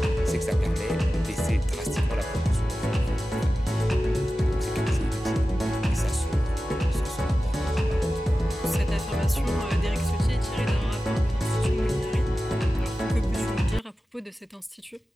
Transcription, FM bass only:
0.17 0.24 D1 medium
0.28 0.37 E2 medium
0.65 0.73 E2 medium
0.90 0.97 E2 medium
1.14 1.21 E2 loud
1.38 1.45 E1 medium
1.86 1.94 D2 loud
2.35 2.42 E1 medium
2.46 2.55 A1 loud
2.83 2.90 A1 loud
3.08 3.15 A1 loud
3.32 3.39 A2 medium
3.67 3.97 A1 medium
4.04 4.11 A2 medium
4.15 4.24 C#2 medium
4.53 4.60 A1 medium
4.77 4.84 A1 loud
5.01 5.08 A1 loud
5.25 5.32 A2 medium
5.49 5.57 F#2 loud
5.60 5.69 A2 loud
5.84 6.10 A1 loud
6.09 6.26 D2 medium
6.33 6.42 D2 loud
6.70 6.78 D2 loud
6.94 7.02 D2 loud
7.19 7.26 D1 medium
7.54 7.84 D2 medium
7.91 7.99 D1 medium
8.02 8.11 E2 medium
8.40 8.47 E2 medium
8.64 8.71 E2 loud
8.88 8.95 E2 loud
9.12 9.20 E1 medium
9.36 9.44 C#3 loud
9.47 9.56 E1 loud
9.71 9.80 E2 loud
9.96 10.13 E2 medium
10.20 10.29 A1 loud
10.57 10.65 A1 loud
10.82 10.89 A1 loud
11.06 11.13 A2 medium
11.41 11.71 A1 medium
11.78 11.86 A2 medium
11.89 11.98 C#2 medium
12.27 12.34 A1 medium
12.51 12.58 A1 loud
12.75 12.82 A1 loud
12.99 13.07 A2 medium
13.24 13.31 F#2 loud
13.34 13.43 A2 loud
13.59 13.79 A1 loud

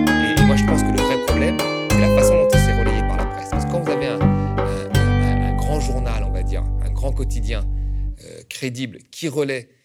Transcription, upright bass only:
0.00 0.20 D#2 loud
0.38 1.01 G#1 medium
1.29 1.50 D#2 medium
1.91 2.35 G#1 loud
2.54 3.23 G1 medium
3.53 3.76 D2 medium
4.22 4.72 G1 medium
4.94 8.07 G1 medium

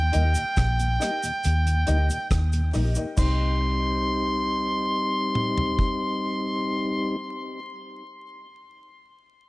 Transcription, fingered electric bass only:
0.00 0.10 D#2 medium
0.15 0.34 D#2 medium
0.58 0.97 A#1 medium
1.45 1.84 D#2 medium
1.89 2.08 D2 medium
2.31 2.71 D#2 medium
2.75 2.95 A#1 medium
3.18 7.17 C2 medium

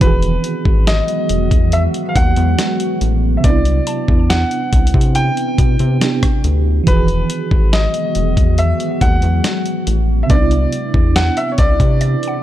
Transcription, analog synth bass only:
0.01 0.37 E1 loud
0.65 1.01 G#1 medium
1.30 1.53 E1 medium
1.51 1.87 E2 loud
2.16 2.34 D#2 loud
2.37 2.55 E2 loud
3.01 3.37 A1 medium
3.44 3.80 C2 loud
4.08 4.44 E2 medium
4.73 4.91 C2 loud
4.94 5.30 C3 loud
5.58 5.76 B2 medium
5.80 5.98 C3 loud
6.44 6.80 D2 medium
6.87 7.23 E1 loud
7.51 7.87 G#1 medium
8.16 8.39 E1 medium
8.37 8.73 E2 loud
9.01 9.19 D#2 loud
9.23 9.41 E2 loud
9.87 10.23 A1 medium
10.30 10.66 C2 loud
10.94 11.30 E2 medium
11.58 11.76 C2 medium
11.80 12.16 C3 loud

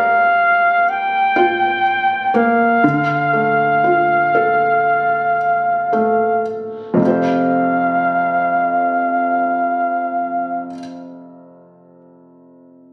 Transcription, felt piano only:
0.00 2.30 A#3 soft
0.00 0.83 F4 soft
0.00 1.31 G4 soft
0.00 1.81 A#4 soft
1.36 2.80 F4 soft
2.34 2.82 A#3 soft
2.84 6.97 D3 soft
3.33 5.35 A3 soft
3.84 5.89 F4 soft
4.35 6.42 A4 soft
5.93 6.97 A3 soft
6.94 10.66 F2 soft
6.94 10.69 C3 soft
6.99 10.72 A3 soft
6.99 10.74 F4 soft
7.05 10.77 G4 soft
7.05 10.80 C5 soft

